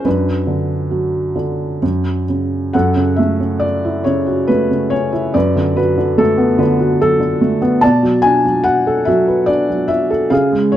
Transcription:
0.05 F#2 D4 B4
0.47 D3
0.91 F#3
1.36 D3
1.82 F#2
2.29 C#3
2.73 F#2 A4 F#5
2.96 C#3
3.16 A3 E5
3.40 C#3
3.60 D5
3.84 E4
4.04 C#3 C#5
4.27 F#4
4.47 A3 B4
4.71 C#3
4.90 C#4 C#5
5.12 E4
5.34 F#2 B4 D5
5.56 D3
5.76 F#3 B4
5.97 D3
6.18 A3 A4
6.38 B3
6.59 D3 B4
6.79 F#4
7.01 F#3 A4
7.20 D3
7.41 A3
7.62 B3
7.81 B2 D5 A5
8.03 F#3
8.22 D4 G#5
8.45 F#3
8.64 F#4 F#5
8.87 A4
9.05 F#3 E5
9.28 B4
9.46 D4 D5
9.69 F#3
9.88 F#4 E5
10.10 A4
10.30 C#3 G#4 F5
10.52 G#3
10.72 C#5

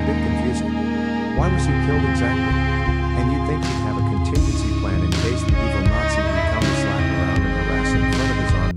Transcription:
Already playing: D#2 A#2 G#3 A#3 C#4 D#4 G#4 D#5 G#5 A#5
0.66 A#3
1.37 C#2 G#2 C#3 C4 F4 F5 C6
1.42 C4
1.93 D#2
2.50 C#2
2.86 C#2 C#3 C4 F4
3.63 snare
3.99 mid tom
4.17 floor tom
4.35 C#2 G#2 G#3 C#4 D#4 E4 D#5 C#6 D#6, kick, floor tom, crash
4.93 D#2
5.12 snare
5.49 C#2 C#4, kick, floor tom
5.85 C#2 D#4, kick, floor tom
6.26 E4
6.42 floor tom
6.61 C#3 C#4 D#4 E4, snare
6.98 C4, floor tom
7.17 floor tom
7.36 G#1 G#2 D#3 C4 D#4 G#4 D#5 C6, kick, floor tom
7.93 A#1
8.13 snare
8.49 G#1, kick, floor tom

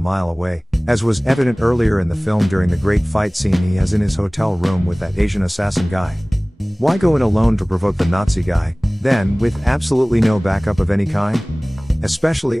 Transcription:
0.73 D#2, kick, closed hi-hat
0.89 closed hi-hat
1.01 open hi-hat
1.17 C#2
1.29 snare, clap, closed hi-hat
1.57 D#2, open hi-hat
1.85 D#2, kick, closed hi-hat
2.13 D#3, open hi-hat
2.40 snare, clap, closed hi-hat
2.56 D#2
2.69 C2, open hi-hat
2.84 C#2
2.97 D#2, kick, closed hi-hat
3.25 open hi-hat
3.40 C#2
3.53 snare, clap, closed hi-hat
3.80 D#2, kick, open hi-hat
3.95 closed hi-hat
4.08 D#2, kick, closed hi-hat
4.37 D#3, open hi-hat
4.64 snare, clap, closed hi-hat
4.80 D#2
4.92 F1, open hi-hat
5.07 G1
5.20 G#1, kick, closed hi-hat
5.35 closed hi-hat
5.48 open hi-hat
5.63 F#1
5.76 snare, clap, closed hi-hat
6.04 G#1, open hi-hat
6.19 closed hi-hat
6.32 G#1, kick, closed hi-hat
6.60 G#2, open hi-hat
6.88 snare, clap, closed hi-hat
7.02 C2
7.16 F1, open hi-hat
7.31 F#1
7.44 G#1, kick, closed hi-hat
7.59 closed hi-hat
7.72 open hi-hat
7.87 F#1
7.99 snare, clap, closed hi-hat
8.28 G#1, kick, open hi-hat
8.43 closed hi-hat
8.55 G#1, kick, closed hi-hat
8.84 G#2, kick, open hi-hat
9.11 snare, clap, closed hi-hat
9.26 C2
9.39 C2, open hi-hat
9.55 D2
9.67 D#2, kick, closed hi-hat
9.82 closed hi-hat
9.95 open hi-hat
10.10 C#2
10.23 snare, clap, closed hi-hat
10.50 D#2, open hi-hat
10.78 D#2, kick, closed hi-hat
11.06 D#3, open hi-hat
11.34 snare, clap, closed hi-hat
11.49 D#2
11.62 C2, open hi-hat
11.78 C#2
11.90 D#2, kick, closed hi-hat
12.05 closed hi-hat
12.17 open hi-hat
12.33 C#2

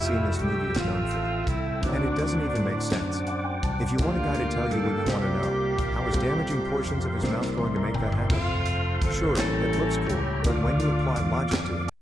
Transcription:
Already playing: F1 F3 G3 A3 E4 G4 A4 E5 G5 E6
0.02 F4, closed hi-hat
0.35 F#4, closed hi-hat
0.40 C2 G4
0.75 A1 A3 C4 F4, snare, closed hi-hat
1.11 closed hi-hat
1.47 C2 E4, kick, closed hi-hat
1.81 D2 D3 D#3 F#3 A3 C4 D4 F#4 C5 D5 F#5 D6, kick, closed hi-hat
1.87 C#5
1.93 D5
2.19 closed hi-hat
2.55 A2, closed hi-hat
2.90 F#2, snare, closed hi-hat
3.27 F#5, closed hi-hat
3.44 G5
3.63 C2 A5, kick, closed hi-hat
3.97 D2 D3 A3 A#3 F4 G4 D5 G5, kick, closed hi-hat
4.01 A#3 F4 F5
4.34 closed hi-hat
4.70 G2 A4, closed hi-hat
5.04 C2 C3 A#3 D4 F4 C5 D5 C6, snare, closed hi-hat
5.08 A#3 D4 G4
5.43 closed hi-hat
5.78 A#1, kick, closed hi-hat
6.12 C2 C3 C4 F4 A4 C5 F5, kick, closed hi-hat
6.50 closed hi-hat
6.86 F2, closed hi-hat
7.20 C2 C3 A#3 D4 E4 A#4 C5 D5 E5 C6, snare
7.42 snare
7.58 C6, high tom
7.76 A#5, mid tom
7.94 G1 G5, mid tom
8.12 floor tom
8.28 F1 A3 C4 F4 A4 C5 F5 C6, kick, crash
8.33 C4
8.66 closed hi-hat
9.02 G1 A4, kick, closed hi-hat
9.36 A1 A2 G3 A#3 C#4 E4 A4 C#5 G5 A#5, snare, clap, closed hi-hat
9.73 closed hi-hat
10.10 C#2 G4, closed hi-hat
10.42 D2 D3 A3 D4 F5, kick, closed hi-hat
10.47 A3 D4 F4 D5 D6
10.80 closed hi-hat
11.16 E2, closed hi-hat
11.52 F2, snare, clap, closed hi-hat

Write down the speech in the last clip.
scene this movie is known for. And it doesn't even make sense. If you want a guy to tell you what you want to know, how is damaging portions of his mouth going to make that happen? Sure, it looks cool, but when you apply logic to it,